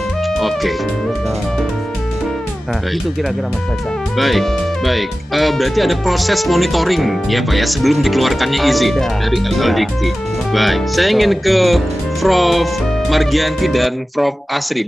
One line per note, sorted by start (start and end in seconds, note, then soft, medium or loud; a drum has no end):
0.00 0.15 C5 loud
0.08 0.34 F2 medium
0.08 kick soft
0.08 ride medium
0.13 0.57 D#5 loud
0.35 0.61 D#2 medium
0.35 kick soft
0.35 hi-hat pedal medium
0.35 ride medium
0.51 ride soft
0.55 0.66 D5 medium
0.62 0.72 D2 medium
0.62 1.09 C5 medium
0.62 kick soft
0.62 ride medium
0.72 0.79 C2 soft
0.79 0.88 A1 medium
0.79 1.13 A3 medium
0.79 1.14 D4 medium
0.79 1.14 D#4 medium
0.79 1.14 G4 medium
0.88 1.03 A1 medium
0.88 kick soft
0.88 hi-hat pedal medium
0.88 ride medium
1.04 1.32 D5 medium
1.04 muted upright bass stroke soft
1.15 1.41 C2 medium
1.15 kick soft
1.15 ride soft
1.24 snare soft
1.33 snare soft
1.41 1.67 A#1 medium
1.41 1.71 D5 medium
1.41 kick soft
1.41 hi-hat pedal medium
1.41 ride medium
1.58 1.93 A#3 medium
1.58 1.92 D4 medium
1.58 1.93 E4 medium
1.58 1.93 A4 medium
1.58 ride soft
1.68 1.83 A1 medium
1.68 1.99 A#4 medium
1.68 kick soft
1.68 ride medium
1.94 2.20 A#1 medium
1.94 2.22 A4 medium
1.94 kick soft
1.94 hi-hat pedal medium
1.94 ride medium
2.11 snare soft
2.11 ride soft
2.20 2.46 C2 medium
2.20 2.35 A#3 medium
2.20 2.35 D4 medium
2.20 2.35 E4 medium
2.20 2.35 A4 medium
2.20 2.62 A#4 medium
2.20 kick soft
2.20 ride medium
2.47 2.73 D2 medium
2.47 kick soft
2.47 hi-hat pedal medium
2.47 ride medium
2.73 2.99 E2 medium
2.73 kick soft
2.73 ride medium
3.00 3.26 F2 medium
3.00 kick soft
3.00 hi-hat pedal medium
3.00 ride medium
3.15 ride soft
3.26 3.52 G2 medium
3.26 kick soft
3.26 ride medium
3.53 3.78 F2 medium
3.53 3.85 B4 medium
3.53 kick soft
3.53 hi-hat pedal soft
3.53 ride medium
3.68 kick soft
3.78 4.05 D2 medium
3.78 kick soft
3.78 ride medium
3.84 3.99 A4 medium
3.97 4.10 G4 medium
4.05 4.31 A2 medium
4.05 4.34 B4 loud
4.05 kick soft
4.05 hi-hat pedal medium
4.05 ride medium
4.21 snare soft
4.21 ride soft
4.32 4.47 G2 medium
4.32 4.73 B3 medium
4.32 4.73 E4 medium
4.32 4.73 F4 medium
4.32 4.73 A4 medium
4.32 4.77 D5 loud
4.32 kick soft
4.32 ride medium
4.48 muted upright bass stroke soft
4.48 kick medium
4.58 4.85 F2 medium
4.58 hi-hat pedal medium
4.58 ride medium
4.74 4.89 C5 medium
4.74 ride soft
4.85 5.00 E2 medium
4.85 5.13 B4 medium
4.85 kick soft
4.85 ride soft
5.02 muted upright bass stroke soft
5.11 5.37 D2 medium
5.11 kick soft
5.11 hi-hat pedal medium
5.11 ride medium
5.31 5.35 G4 medium
5.38 5.53 C2 medium
5.38 5.70 A#4 loud
5.38 kick soft
5.38 ride medium
5.54 muted upright bass stroke soft
5.65 5.91 A#1 medium
5.65 5.97 A4 medium
5.65 kick soft
5.65 hi-hat pedal medium
5.65 ride medium
5.82 5.91 C4 medium
5.82 5.91 C#4 medium
5.82 5.91 F4 medium
5.82 5.91 G4 medium
5.91 6.17 A1 medium
5.91 kick soft
5.91 ride medium
5.95 6.12 G4 medium
6.08 6.23 F4 medium
6.08 ride soft
6.18 6.33 F2 medium
6.18 6.46 A4 medium
6.18 kick soft
6.18 hi-hat pedal medium
6.18 ride medium
6.34 muted upright bass stroke soft
6.44 6.70 D2 medium
6.44 6.59 C4 medium
6.44 6.59 E4 medium
6.44 6.59 F4 medium
6.44 6.60 A4 medium
6.44 6.61 C5 medium
6.44 kick soft
6.44 ride medium
6.53 snare soft
6.62 6.77 B4 medium
6.62 snare soft
6.70 6.86 C2 medium
6.70 kick soft
6.70 hi-hat pedal medium
6.70 ride medium
6.76 6.93 A4 medium
6.86 ride soft
6.91 7.42 G4 medium
6.96 7.23 G2 medium
6.96 7.37 B3 medium
6.96 7.37 D4 medium
6.96 7.37 F4 medium
6.96 7.37 A4 medium
6.96 kick soft
6.96 ride medium
7.23 7.49 A2 medium
7.23 hi-hat pedal medium
7.23 mid tom soft
7.39 high tom medium
7.50 7.76 C3 medium
7.50 7.65 G3 medium
7.50 7.66 A#3 medium
7.50 7.65 D4 medium
7.50 7.66 E4 medium
7.50 7.65 A4 medium
7.50 kick medium
7.50 crash medium
7.77 7.91 A#2 medium
7.77 8.03 A#4 medium
7.77 kick soft
7.77 hi-hat pedal medium
7.77 ride medium
7.92 muted upright bass stroke soft
7.92 snare soft
7.92 ride soft
8.03 8.18 G2 medium
8.03 8.43 G3 medium
8.03 8.43 A#3 medium
8.03 8.43 D4 medium
8.03 8.43 E4 medium
8.03 8.43 G4 medium
8.03 8.22 A4 medium
8.03 kick soft
8.03 ride medium
8.19 8.32 G4 medium
8.19 muted upright bass stroke soft
8.19 snare medium
8.30 8.56 D2 medium
8.30 8.57 A#4 medium
8.30 kick soft
8.30 hi-hat pedal medium
8.30 ride medium
8.46 ride soft
8.57 8.82 C2 medium
8.57 8.97 D5 loud
8.57 kick soft
8.57 ride medium
8.74 8.83 G3 medium
8.74 8.83 A#3 medium
8.74 8.83 D4 medium
8.74 8.83 E4 medium
8.74 8.83 A4 medium
8.83 9.09 A#1 medium
8.83 kick soft
8.83 snare soft
8.83 hi-hat pedal medium
8.83 ride medium
8.99 9.05 C5 medium
8.99 kick medium
8.99 ride soft
9.09 9.35 A1 medium
9.09 9.48 A#4 medium
9.09 kick soft
9.09 ride medium
9.35 9.61 G1 medium
9.35 kick soft
9.35 hi-hat pedal medium
9.35 ride medium
9.51 9.77 C5 medium
9.51 snare medium
9.51 ride medium
9.62 9.77 F1 medium
9.62 9.77 G3 medium
9.62 9.77 C4 medium
9.62 9.77 D4 medium
9.62 9.77 D#4 medium
9.62 9.77 A4 medium
9.78 muted upright bass stroke soft
9.88 10.14 A#1 medium
9.88 10.17 C5 medium
9.88 kick soft
9.88 hi-hat pedal medium
9.88 ride medium
10.04 snare soft
10.04 ride soft
10.14 10.24 C2 medium
10.14 10.42 A4 medium
10.14 kick soft
10.14 ride medium
10.24 10.32 A1 soft
10.24 snare soft
10.32 10.41 F1 medium
10.32 snare soft
10.41 10.67 A1 medium
10.41 10.71 G4 medium
10.41 kick soft
10.41 hi-hat pedal medium
10.41 ride medium
10.67 10.93 C2 medium
10.67 10.82 G3 medium
10.67 10.83 A#3 medium
10.67 10.83 D4 medium
10.67 10.83 E4 medium
10.67 11.11 A4 medium
10.67 10.83 A4 medium
10.67 kick soft
10.67 ride medium
10.94 11.09 E2 medium
10.94 kick soft
10.94 hi-hat pedal medium
10.94 ride medium
11.10 muted upright bass stroke soft
11.10 ride soft
11.21 11.46 D2 medium
11.21 kick soft
11.21 ride medium
11.47 11.72 A2 medium
11.47 hi-hat pedal medium
11.63 snare medium
11.73 11.99 F2 medium
11.73 12.13 G3 medium
11.73 12.13 C4 medium
11.73 12.13 D4 medium
11.73 12.13 D#4 medium
11.73 12.13 A4 medium
11.73 kick medium
11.73 crash medium
11.89 snare soft
11.99 12.25 D#2 medium
11.99 12.29 C5 medium
11.99 kick soft
11.99 hi-hat pedal medium
11.99 ride medium
12.15 snare soft
12.15 ride medium
12.25 12.51 D2 medium
12.25 12.47 A#4 medium
12.25 kick soft
12.45 12.57 A4 medium
12.52 12.77 C2 medium
12.52 12.83 C5 loud
12.52 kick soft
12.52 hi-hat pedal medium
12.52 ride medium
12.67 snare soft
12.67 ride soft
12.78 13.04 A1 medium
12.78 13.19 G3 medium
12.78 13.18 C4 medium
12.78 13.18 D#4 medium
12.78 13.18 F4 medium
12.78 13.19 A4 medium
12.78 13.23 D#5 loud
12.78 kick soft
12.78 ride medium
13.05 13.31 A#1 medium
13.05 kick soft
13.05 hi-hat pedal medium
13.05 ride medium
13.21 ride soft
13.26 13.30 D5 loud
13.31 13.57 C2 medium
13.31 kick soft
13.31 ride medium
13.37 13.81 C5 medium
13.48 ride soft
13.58 13.84 D2 medium
13.58 13.85 G3 medium
13.58 13.85 C4 medium
13.58 13.85 D4 medium
13.58 13.85 D#4 medium
13.58 13.85 C5 medium
13.58 kick soft
13.58 hi-hat pedal medium
13.58 ride medium
13.73 ride soft
13.79 13.86 D5 medium